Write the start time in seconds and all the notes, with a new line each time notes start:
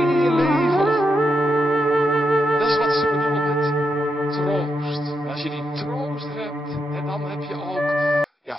Already playing: D3 F4
0.13 F4
0.31 E4
0.46 D4
0.58 F4
0.73 G4
0.86 A4
1.00 G4
1.19 A4
7.76 D5